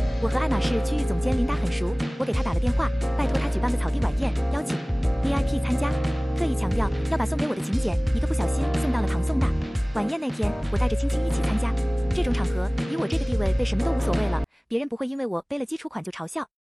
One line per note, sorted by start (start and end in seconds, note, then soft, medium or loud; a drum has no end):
0.00 1.97 A#1 medium
0.00 0.28 C#3 medium
0.00 0.28 F3 medium
0.00 0.29 A#3 medium
0.00 0.29 C4 medium
0.00 0.33 C#5 loud
0.31 0.46 C#3 medium
0.31 0.47 F3 medium
0.31 0.47 A#3 medium
0.31 0.48 C4 medium
0.31 1.02 C5 loud
0.31 ride medium
0.31 shaker medium
0.49 2.97 C#3 medium
0.49 2.98 F3 medium
0.49 2.99 A#3 medium
0.49 snare soft
0.49 shaker soft
0.54 3.00 C4 loud
0.64 snare loud
0.64 ride medium
0.64 shaker soft
0.98 1.63 G#4 medium
0.98 ride medium
0.98 shaker medium
1.18 shaker soft
1.32 kick loud
1.32 ride medium
1.32 shaker soft
1.53 snare soft
1.65 2.37 A#4 medium
1.65 ride medium
1.65 shaker medium
1.87 shaker soft
1.99 snare loud
1.99 ride medium
1.99 shaker medium
2.20 snare soft
2.33 2.69 C5 medium
2.33 kick medium
2.33 open hi-hat medium
2.33 shaker medium
2.53 kick medium
2.53 shaker soft
2.67 4.37 A#1 medium
2.67 3.32 C#5 medium
2.67 kick medium
2.67 ride medium
2.67 shaker soft
3.01 3.16 C#3 medium
3.01 3.17 F3 medium
3.01 3.17 A#3 medium
3.01 3.17 C4 loud
3.01 ride medium
3.01 shaker medium
3.20 4.32 C#3 medium
3.20 4.33 F3 medium
3.20 4.34 A#3 medium
3.20 snare soft
3.20 shaker soft
3.25 4.35 D#4 loud
3.35 snare loud
3.35 ride medium
3.35 shaker medium
3.68 ride medium
3.68 shaker medium
3.88 ride soft
3.88 shaker soft
4.02 kick loud
4.02 ride medium
4.02 shaker soft
4.22 snare soft
4.36 4.54 C2 medium
4.36 5.00 C#3 medium
4.36 5.01 F3 medium
4.36 5.01 A#3 medium
4.36 5.02 C4 medium
4.36 ride medium
4.36 shaker medium
4.57 shaker soft
4.69 snare loud
4.69 ride medium
4.69 shaker medium
4.89 kick medium
5.03 5.34 A#1 medium
5.03 5.68 D#3 medium
5.03 5.68 G3 medium
5.03 5.68 A#3 medium
5.03 5.69 C4 medium
5.03 kick medium
5.03 ride medium
5.03 shaker medium
5.23 snare soft
5.23 shaker soft
5.37 7.37 C2 medium
5.37 5.72 C#5 loud
5.37 kick medium
5.37 ride medium
5.37 shaker soft
5.70 5.86 D#3 medium
5.70 5.87 G3 medium
5.70 5.87 A#3 medium
5.70 5.88 C4 medium
5.70 6.41 C5 loud
5.70 ride medium
5.70 shaker medium
5.89 8.36 D#3 medium
5.89 8.38 A#3 medium
5.89 snare soft
5.89 shaker soft
5.94 8.39 C4 loud
6.04 snare loud
6.04 ride medium
6.04 shaker medium
6.38 7.02 G#4 medium
6.38 ride medium
6.38 shaker medium
6.58 shaker soft
6.71 kick loud
6.71 ride medium
6.71 shaker soft
6.92 snare soft
7.05 7.76 A#4 medium
7.05 ride medium
7.05 shaker medium
7.25 shaker soft
7.39 snare loud
7.39 ride medium
7.39 shaker medium
7.60 snare soft
7.73 8.09 C5 medium
7.73 kick medium
7.73 open hi-hat medium
7.73 shaker medium
7.93 kick medium
7.93 shaker soft
8.07 9.41 C2 medium
8.07 8.72 C5 medium
8.07 kick medium
8.07 ride medium
8.07 shaker soft
8.26 shaker soft
8.40 8.55 D#3 medium
8.40 8.56 G3 medium
8.40 8.56 A#3 medium
8.40 8.57 C4 loud
8.40 ride medium
8.40 shaker medium
8.58 9.71 D#3 medium
8.58 9.72 G3 medium
8.58 9.73 A#3 medium
8.58 snare soft
8.58 shaker soft
8.64 9.74 F4 loud
8.74 snare loud
8.74 ride medium
8.74 shaker soft
9.07 ride medium
9.07 shaker medium
9.27 ride soft
9.27 shaker soft
9.41 9.59 D#2 medium
9.41 kick loud
9.41 ride medium
9.41 shaker soft
9.62 snare soft
9.75 kick medium
9.75 ride medium
9.75 shaker medium
9.95 10.06 D#3 medium
9.95 10.07 G3 medium
9.95 10.07 A#3 medium
9.95 10.08 C4 medium
9.95 shaker soft
10.09 ride medium
10.09 shaker soft
10.30 snare soft
10.43 10.73 G1 medium
10.43 10.59 D#3 medium
10.43 10.60 G3 medium
10.43 10.60 A#3 medium
10.43 10.61 D#4 loud
10.43 kick medium
10.43 ride medium
10.43 shaker medium
10.63 snare soft
10.63 shaker soft
10.76 12.76 A#1 medium
10.76 11.12 C#5 loud
10.76 kick medium
10.76 ride medium
10.76 shaker soft
11.10 11.26 C#3 medium
11.10 11.26 F3 medium
11.10 11.27 A#3 medium
11.10 11.74 C5 loud
11.10 ride medium
11.10 shaker medium
11.14 11.27 C4 medium
11.30 13.76 C#3 medium
11.30 13.77 F3 medium
11.30 13.78 A#3 medium
11.30 snare soft
11.30 shaker soft
11.35 13.79 C4 loud
11.44 snare loud
11.44 ride medium
11.44 shaker medium
11.77 12.47 G#4 medium
11.77 ride medium
11.77 shaker medium
11.98 shaker soft
12.11 kick medium
12.11 ride medium
12.11 shaker medium
12.31 snare soft
12.44 13.15 A#4 medium
12.44 ride medium
12.44 shaker medium
12.65 shaker soft
12.78 snare loud
12.78 ride medium
12.78 shaker medium
12.98 snare soft
13.12 13.47 C5 medium
13.12 kick medium
13.12 open hi-hat medium
13.12 shaker medium
13.32 kick medium
13.32 shaker soft
13.46 14.44 A#1 medium
13.46 14.10 C#5 medium
13.46 kick medium
13.46 ride medium
13.46 shaker soft
13.80 13.95 C#3 loud
13.80 13.96 F3 medium
13.80 13.96 A#3 medium
13.80 13.96 C4 loud
13.80 ride medium
13.80 shaker medium
13.99 14.44 C#3 medium
13.99 14.44 F3 medium
13.99 14.44 A#3 medium
13.99 snare soft
13.99 shaker soft
14.04 14.44 D#4 medium
14.13 snare loud
14.13 ride medium
14.13 shaker soft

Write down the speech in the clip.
我和爱马仕区域总监琳达很熟，我给他打了电话，拜托他举办个草地晚宴，邀请 VIP 参加，特意强调要把送给我的请柬一个不小心送到了唐宋那。晚宴那天，我带着青青一起参加。这种场合，以我这个地位，被什么都无所谓了，别人不会因为我背了基础款就嘲笑